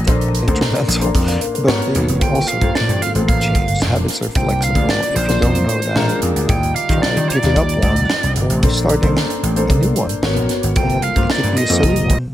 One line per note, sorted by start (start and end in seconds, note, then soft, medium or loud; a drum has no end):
0.06 0.40 A#1 medium
0.06 0.33 A#3 medium
0.06 0.34 D4 medium
0.06 0.34 A4 medium
0.06 0.34 C5 medium
0.06 kick loud
0.06 closed hi-hat medium
0.21 closed hi-hat soft
0.35 closed hi-hat medium
0.47 0.58 D2 medium
0.47 0.82 A#3 medium
0.47 0.83 D4 medium
0.47 0.83 A4 medium
0.47 0.83 C5 medium
0.47 kick medium
0.47 closed hi-hat medium
0.61 snare medium
0.75 closed hi-hat soft
0.88 1.09 A#1 medium
0.88 closed hi-hat medium
1.00 1.67 A#3 medium
1.00 1.68 D4 medium
1.00 1.13 A4 medium
1.00 1.12 C5 medium
1.00 closed hi-hat soft
1.14 1.36 F2 medium
1.14 1.27 A4 soft
1.14 1.27 C5 medium
1.14 kick medium
1.14 closed hi-hat medium
1.28 1.38 D5 medium
1.28 1.41 F5 medium
1.28 closed hi-hat medium
1.40 1.53 A#4 medium
1.40 1.53 D5 medium
1.40 closed hi-hat medium
1.54 1.80 A4 soft
1.54 1.80 C5 medium
1.54 closed hi-hat soft
1.67 1.79 G#2 medium
1.67 2.10 B3 medium
1.67 2.10 F#4 medium
1.67 2.10 A#4 medium
1.67 2.10 C#5 loud
1.67 snare loud
1.82 closed hi-hat soft
1.95 2.06 D#2 medium
1.95 closed hi-hat medium
2.08 2.19 F1 medium
2.08 closed hi-hat soft
2.20 2.43 G1 medium
2.20 2.47 A#3 medium
2.20 2.47 F4 medium
2.20 2.47 A4 medium
2.20 2.48 C5 medium
2.20 2.48 G5 medium
2.20 kick loud
2.20 closed hi-hat medium
2.35 closed hi-hat soft
2.48 2.76 F5 medium
2.48 closed hi-hat medium
2.60 2.72 G2 medium
2.60 2.96 A#3 medium
2.60 2.96 F4 medium
2.60 2.96 A4 medium
2.60 2.97 C5 medium
2.60 kick medium
2.60 closed hi-hat soft
2.75 3.02 D5 medium
2.75 muted slap bass stroke soft
2.75 snare loud
2.88 2.99 G2 medium
2.88 closed hi-hat soft
3.02 3.09 F5 medium
3.02 closed hi-hat medium
3.14 3.26 A1 medium
3.14 3.21 A3 medium
3.14 3.85 F4 medium
3.14 3.85 A4 medium
3.14 3.85 C5 medium
3.14 closed hi-hat soft
3.20 3.88 A#3 medium
3.29 3.50 A1 medium
3.29 3.78 F5 medium
3.29 kick medium
3.29 closed hi-hat medium
3.41 closed hi-hat medium
3.55 3.76 G1 medium
3.55 kick medium
3.55 closed hi-hat medium
3.68 closed hi-hat soft
3.82 4.03 F1 medium
3.82 snare loud
3.96 closed hi-hat soft
4.08 snare soft
4.08 closed hi-hat medium
4.22 closed hi-hat soft
4.35 4.75 C2 medium
4.35 4.61 A#3 medium
4.35 4.62 D4 medium
4.35 4.62 F4 medium
4.35 4.62 C5 medium
4.35 4.63 G5 medium
4.35 kick loud
4.35 closed hi-hat medium
4.49 closed hi-hat soft
4.62 4.88 F5 medium
4.62 closed hi-hat medium
4.75 4.86 D2 medium
4.75 5.10 A#3 medium
4.75 5.10 D4 medium
4.75 5.10 F4 medium
4.75 5.11 D5 medium
4.75 kick medium
4.75 closed hi-hat soft
4.89 5.16 D5 medium
4.89 snare medium
5.03 closed hi-hat soft
5.16 5.37 A#1 medium
5.16 6.19 C5 medium
5.16 closed hi-hat medium
5.28 5.95 A#3 medium
5.28 5.94 D4 medium
5.28 5.95 F4 medium
5.28 5.96 C5 medium
5.28 snare soft
5.28 closed hi-hat soft
5.42 5.64 F2 medium
5.42 kick medium
5.42 closed hi-hat medium
5.55 closed hi-hat medium
5.69 closed hi-hat medium
5.82 closed hi-hat soft
5.95 6.06 A#2 medium
5.95 6.38 G#3 medium
5.95 6.38 D4 medium
5.95 6.39 F4 medium
5.95 6.39 A#4 medium
5.95 snare loud
6.09 closed hi-hat soft
6.22 6.33 F2 medium
6.22 closed hi-hat medium
6.36 6.46 D2 medium
6.36 closed hi-hat soft
6.48 6.70 D#2 medium
6.48 6.75 G3 medium
6.48 6.75 D#4 medium
6.48 6.75 F4 medium
6.48 6.76 D5 medium
6.48 6.74 G5 medium
6.48 kick loud
6.48 closed hi-hat medium
6.63 closed hi-hat soft
6.76 7.00 F5 medium
6.76 closed hi-hat medium
6.89 7.00 D#3 medium
6.89 7.24 G3 medium
6.89 7.24 D#4 medium
6.89 7.24 F4 medium
6.89 7.24 D5 medium
6.89 kick medium
6.89 closed hi-hat soft
7.02 7.28 D5 medium
7.02 muted slap bass stroke soft
7.02 snare loud
7.17 7.27 D#3 medium
7.17 closed hi-hat soft
7.29 8.32 D5 medium
7.29 closed hi-hat medium
7.42 7.54 D#2 medium
7.42 8.12 G3 medium
7.42 8.13 D#4 medium
7.42 8.13 F4 medium
7.42 8.13 D5 medium
7.42 snare soft
7.42 closed hi-hat soft
7.56 7.77 D#2 medium
7.56 kick medium
7.56 closed hi-hat medium
7.69 closed hi-hat medium
7.82 8.04 D2 medium
7.82 kick medium
7.82 closed hi-hat medium
7.96 closed hi-hat soft
8.10 snare loud
8.23 8.34 C2 medium
8.23 closed hi-hat soft
8.36 8.47 G1 medium
8.36 closed hi-hat medium
8.49 8.60 A1 medium
8.49 closed hi-hat soft
8.62 8.95 A#1 medium
8.62 8.89 A#3 medium
8.62 8.89 D4 medium
8.62 8.89 A4 medium
8.62 8.89 C5 medium
8.62 kick loud
8.62 closed hi-hat medium
8.77 closed hi-hat soft
8.89 closed hi-hat medium
9.02 9.13 C2 medium
9.02 9.38 A#3 medium
9.02 9.38 D4 medium
9.02 9.38 A4 medium
9.02 9.38 C5 medium
9.02 kick medium
9.02 closed hi-hat soft
9.17 snare medium
9.30 closed hi-hat soft
9.43 9.64 A1 medium
9.43 closed hi-hat medium
9.56 10.21 A#3 medium
9.56 10.23 D4 medium
9.56 10.23 A4 medium
9.56 10.23 C5 medium
9.56 closed hi-hat soft
9.70 9.91 C2 medium
9.70 kick medium
9.70 closed hi-hat medium
9.83 closed hi-hat medium
9.96 closed hi-hat medium
10.09 closed hi-hat soft
10.22 10.36 G#1 medium
10.22 10.29 A#3 medium
10.22 10.65 F#4 medium
10.22 10.66 A#4 medium
10.22 10.66 C#5 medium
10.22 snare loud
10.29 10.69 B3 medium
10.36 10.47 A#1 medium
10.36 closed hi-hat soft
10.49 snare soft
10.49 closed hi-hat medium
10.63 10.74 G#1 medium
10.63 closed hi-hat soft
10.75 10.97 G1 medium
10.75 11.02 A#3 medium
10.75 11.02 F4 medium
10.75 11.02 A4 medium
10.75 11.03 C5 medium
10.75 11.01 G5 loud
10.75 kick loud
10.75 closed hi-hat medium
10.90 closed hi-hat soft
11.02 11.31 F5 medium
11.02 closed hi-hat medium
11.16 11.27 G2 medium
11.16 11.51 A#3 medium
11.16 11.51 F4 medium
11.16 11.51 A4 medium
11.16 11.51 C5 medium
11.16 kick medium
11.16 closed hi-hat soft
11.30 11.57 D5 medium
11.30 muted slap bass stroke soft
11.30 snare loud
11.44 11.54 G2 medium
11.44 closed hi-hat soft
11.57 12.19 D#5 medium
11.57 closed hi-hat medium
11.69 11.80 F2 medium
11.69 11.80 A#3 medium
11.69 11.81 F4 medium
11.69 11.83 A4 medium
11.69 11.83 C5 medium
11.69 closed hi-hat soft
11.82 12.04 F1 medium
11.82 12.19 A#3 medium
11.82 12.19 F4 medium
11.82 12.19 G4 medium
11.82 12.19 D#5 medium
11.82 kick medium
11.82 closed hi-hat medium
11.96 closed hi-hat medium
12.10 12.19 F1 medium
12.10 kick medium
12.10 closed hi-hat medium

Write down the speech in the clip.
de- detrimental, but they also can be changed. Habits are flexible. If you don't know that, um, try giving up one or starting a new one. And it could be a silly one.